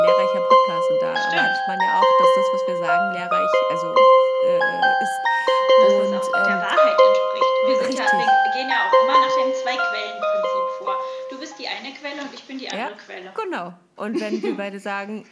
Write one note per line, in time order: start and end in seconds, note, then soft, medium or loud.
0.07 0.48 C5 medium
0.07 0.48 C6 loud
0.50 1.12 C5 medium
0.50 1.11 C6 loud
1.15 1.35 G#5 medium
1.15 1.36 G#6 medium
1.37 1.77 G5 medium
1.37 1.78 G6 medium
1.80 2.00 A#5 medium
1.80 2.00 A#6 medium
2.02 2.22 C5 medium
2.02 2.21 C6 medium
2.23 2.84 C5 medium
2.23 2.84 C6 loud
2.88 3.29 F5 medium
2.88 3.29 F6 medium
3.31 3.51 D#5 medium
3.31 3.51 D#6 medium
3.53 3.94 C5 medium
3.53 3.93 C6 medium
3.96 4.57 C5 medium
3.96 4.57 C6 loud
4.61 4.80 G#5 medium
4.61 4.81 G#6 medium
4.82 5.23 G5 medium
4.82 5.23 G6 medium
5.25 5.45 A#5 medium
5.25 5.45 A#6 medium
5.47 5.67 C5 medium
5.47 5.67 C6 medium
5.69 6.30 C5 medium
5.69 6.29 C6 loud
6.33 6.74 F5 medium
6.33 6.74 F6 medium
6.76 6.97 D#5 medium
6.76 6.96 D#6 medium
6.98 7.39 C5 medium
6.98 7.39 C6 loud
7.41 8.02 C5 medium
7.41 8.02 C6 loud
8.06 8.26 G#5 medium
8.06 8.26 G#6 medium
8.27 8.68 G5 medium
8.27 8.68 G6 medium
8.71 8.90 A#5 medium
8.71 8.91 A#6 medium
8.92 9.12 C5 medium
8.92 9.12 C6 medium
9.14 9.75 C5 medium
9.14 9.75 C6 loud
9.79 10.20 F5 medium
9.79 10.19 F6 medium
10.22 10.42 D#5 medium
10.22 10.41 D#6 medium
10.43 10.84 C5 medium
10.43 10.84 C6 medium
10.87 11.48 C5 medium
10.87 11.48 C6 loud
11.51 11.71 G#5 medium
11.51 11.72 G#6 medium
11.73 12.13 G5 medium
11.73 12.14 G6 medium
12.16 12.36 A#5 medium
12.16 12.36 A#6 medium
12.38 12.58 C5 medium
12.38 12.57 C6 medium